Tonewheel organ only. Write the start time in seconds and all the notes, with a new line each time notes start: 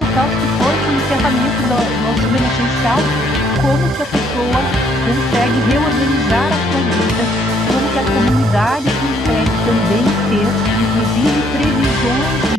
0.03 C4 E4 A4 D5
0.62 C4 E4 A4 C5
1.58 B5
1.70 A5
1.81 E5
2.18 C4 E4 A4 C5 F5
2.40 G3 C4 G4 C5
2.98 G3 C4 G4 C5
4.53 G3 C4 G4 B4
4.73 G3 C4 G4 C5
5.31 G3 C4 G4 C5
6.88 G3 C4 G4 C5
7.08 A3 C4 E4 A4
7.66 A3 C4 E4 A4
9.26 A3 C4 E4 A4
9.46 A3 C4 E4 A4
10.05 A3 C4 E4 A4
11.26 E5
11.45 G5
11.62 A3 C4 E4 A4
11.81 G3 C4 G4 C5
12.39 G3 C4 G4 C5